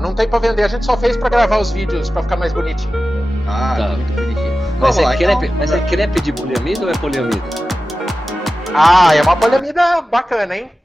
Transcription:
Already playing: ambient pad C#4
0.06 sub bass D#1, ambient pad D#3 A#3 F4 F#4
1.12 alto saxophone A#4
1.31 alto saxophone C#5
1.59 sub bass G#1, ambient pad G#3 C4
1.88 alto saxophone A#4
1.98 alto saxophone A#4
2.55 alto saxophone A#4
2.93 sub bass C#2, ambient pad C#3 D#4 F4, alto saxophone A#4
4.18 alto saxophone A#4
4.36 alto saxophone C#5
4.65 sub bass A#1, ambient pad A#3 C#4
4.84 alto saxophone D#5
4.94 alto saxophone D#5
5.13 alto saxophone D#5
5.22 alto saxophone D#5
5.42 swell
6.18 sub bass D#1, ambient pad D#3 A#3 C#4 F4 F#4, supersaw synth A#3 D#4 F#4 C#5 F#5, kick, clap, closed hi-hat, riser
6.37 closed hi-hat
6.47 sub bass D#1, supersaw synth A#3 D#4 F#4 C#5 G#5
6.56 kick, clap, closed hi-hat
6.75 sub bass D#1, supersaw synth A#3 D#4 F#4 C#5 F#5, closed hi-hat
6.94 kick, clap, closed hi-hat
7.04 sub bass D#1, supersaw synth A#3 D#4 F#4 C#5 F#5
7.13 closed hi-hat
7.23 alto saxophone A#4
7.33 sub bass D#2, supersaw synth A#3 C#5, kick, clap, closed hi-hat
7.42 alto saxophone C#5
7.52 sub bass D#1, supersaw synth A#3 D#4 F#4 C#5 F#5, closed hi-hat
7.56 closed hi-hat
7.71 sub bass G#1, ambient pad G#3 C4, kick, clap, closed hi-hat
7.90 closed hi-hat
8.00 sub bass G#1, supersaw synth G#3 D#4 F#4 C5 G#5, alto saxophone A#4
8.09 alto saxophone A#4, kick, clap, closed hi-hat
8.28 sub bass G#1, supersaw synth G#3 D#4 F#4 C5 F#5, closed hi-hat
8.47 kick, clap, closed hi-hat
8.57 sub bass G#2, supersaw synth G#3 D#4 F#4 C5 F#5
8.66 alto saxophone A#4, closed hi-hat
8.85 sub bass G#1, supersaw synth G#3 D#4, kick, clap, closed hi-hat
9.04 sub bass C#2, ambient pad C#3 D#4 F4, supersaw synth G#3 C#4 F4 C5 F5, alto saxophone A#4, closed hi-hat
9.09 closed hi-hat
9.24 sub bass C#2, kick, clap, closed hi-hat
9.43 clap, closed hi-hat
9.52 sub bass C#2, supersaw synth G#3 C#4 F4 C5 G#5

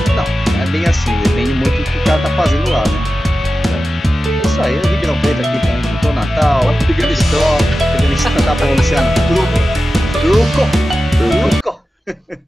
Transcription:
Already playing: distorted electric guitar A2 E3 A3
0.06 fingered electric bass A1, distorted electric guitar E4, clean electric guitar C#5, kick, closed hi-hat
0.26 fingered electric bass A1, distorted electric guitar C#4, closed hi-hat
0.46 fingered electric bass F#2, distorted electric guitar A3, kick, snare, closed hi-hat
0.66 distorted electric guitar C#4, closed hi-hat
0.85 fingered electric bass E1, distorted electric guitar E2, kick, closed hi-hat
1.06 distorted electric guitar B2, clean electric guitar G#4, closed hi-hat
1.25 fingered electric bass E1, distorted electric guitar E3, kick, snare, closed hi-hat
1.46 distorted electric guitar G#3, closed hi-hat
1.65 fingered electric bass E1, distorted electric guitar E4, clean electric guitar B4, kick, closed hi-hat
1.85 fingered electric bass E1, distorted electric guitar B3, closed hi-hat
2.06 fingered electric bass D2, distorted electric guitar G#3, clean electric guitar C#5, kick, snare, closed hi-hat
2.25 distorted electric guitar B3, closed hi-hat
2.45 fingered electric bass F#1, distorted electric guitar F#2, clean electric guitar D5, kick, closed hi-hat
2.65 distorted electric guitar C#3, clean electric guitar C#5, closed hi-hat
2.85 fingered electric bass F#1, distorted electric guitar E3, kick, snare, closed hi-hat
3.05 distorted electric guitar A3, closed hi-hat
3.25 fingered electric bass F#1, distorted electric guitar F#4, kick, closed hi-hat
3.44 fingered electric bass F#1, distorted electric guitar C#4, closed hi-hat
3.64 fingered electric bass E2, distorted electric guitar A3, kick, snare, closed hi-hat
3.85 distorted electric guitar C#4, closed hi-hat
4.04 fingered electric bass D2, distorted electric guitar D3, kick, closed hi-hat
4.24 distorted electric guitar A3, clean electric guitar A4, closed hi-hat
4.44 fingered electric bass D2, distorted electric guitar D3, clean electric guitar C#5, kick, snare, closed hi-hat
4.64 distorted electric guitar A3, closed hi-hat
4.84 fingered electric bass D2, distorted electric guitar E4, clean electric guitar D5, kick, closed hi-hat
5.03 fingered electric bass D2, distorted electric guitar D4, closed hi-hat
5.23 fingered electric bass B2, distorted electric guitar A3, clean electric guitar D5, kick, snare, closed hi-hat
5.43 distorted electric guitar D4, clean electric guitar E5, closed hi-hat
5.54 snare
5.63 fingered electric bass A1, distorted electric guitar A2, kick, snare, closed hi-hat
5.83 distorted electric guitar E3, snare, closed hi-hat
6.02 fingered electric bass A1, distorted electric guitar E3, kick, closed hi-hat, high tom
6.22 distorted electric guitar A3, closed hi-hat, high tom
6.42 fingered electric bass A1, distorted electric guitar E4, kick, closed hi-hat, mid tom
6.61 fingered electric bass A1, distorted electric guitar C#4, closed hi-hat, mid tom
6.80 fingered electric bass F#1, distorted electric guitar A3, kick, closed hi-hat, floor tom
7.00 distorted electric guitar C#4, clean electric guitar D5, closed hi-hat, floor tom
7.20 fingered electric bass E1, distorted electric guitar E2 B2 E3 G#3 B3 E4, overdriven electric guitar E3, kick, crash, ride
7.40 fingered electric bass E1, overdriven electric guitar B4, ride
7.59 fingered electric bass E1, distorted electric guitar E2 B2 E3 G#3 B3 E4, overdriven electric guitar G#4, kick, snare, ride
7.79 fingered electric bass E1, distorted electric guitar E3 G#3 B3 E4, overdriven electric guitar B4, clean electric guitar E5, ride
7.99 fingered electric bass E1, overdriven electric guitar G#4, clean electric guitar D5, kick, ride
8.18 fingered electric bass E1, distorted electric guitar E3 G#3 B3 E4, overdriven electric guitar D4, ride
8.38 fingered electric bass E1, distorted electric guitar E3 G#3 B3 E4, overdriven electric guitar B4, kick, snare, ride
8.57 fingered electric bass E1, overdriven electric guitar G#4, clean electric guitar B4, ride
8.76 fingered electric bass E1, distorted electric guitar E2 B2 E3 G#3 B3 E4, overdriven electric guitar E3, clean electric guitar B4, kick, ride
8.97 fingered electric bass E1, overdriven electric guitar B4, clean electric guitar E5, ride
9.16 fingered electric bass E1, distorted electric guitar E2 B2 E3 G#3 B3 E4, overdriven electric guitar G#4, kick, snare, ride
9.35 fingered electric bass B1, distorted electric guitar E3 G#3 B3 E4, overdriven electric guitar B4, ride
9.55 fingered electric bass E1, overdriven electric guitar G#4, kick, ride
9.74 fingered electric bass E1, distorted electric guitar E3 G#3 B3 E4, overdriven electric guitar D4, ride
9.94 fingered electric bass E1, distorted electric guitar E3 G#3 B3 E4, overdriven electric guitar B4, kick, snare, ride
10.14 fingered electric bass E1, overdriven electric guitar G#4, clean electric guitar D5, ride
10.33 fingered electric bass D2, distorted electric guitar D3 A3 D4 F#4, overdriven electric guitar D3, kick, crash
10.54 fingered electric bass D2, overdriven electric guitar C#5, ride
10.72 fingered electric bass D2, distorted electric guitar D3 A3 D4 F#4, overdriven electric guitar F#4, kick, snare, ride
10.90 fingered electric bass D2, distorted electric guitar A3 D4 F#4, overdriven electric guitar C#5, clean electric guitar F#5, ride
11.12 fingered electric bass D2, overdriven electric guitar F#4, kick, ride
11.30 fingered electric bass D2, distorted electric guitar A3 D4 F#4, overdriven electric guitar D4, clean electric guitar E5, ride
11.50 fingered electric bass D2, distorted electric guitar D3 A3 D4 F#4, overdriven electric guitar C#5, clean electric guitar D5, kick, snare, ride

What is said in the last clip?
Não, não é bem assim, depende muito do que o cara tá fazendo lá, né? Tá. É isso aí, o Ribeirão Preto aqui também pintou Natal. Bora, Afeganistão. Fora, Afeganistão, tá bom, Luciano. Truco, Falou, né? truco, Truco. truco.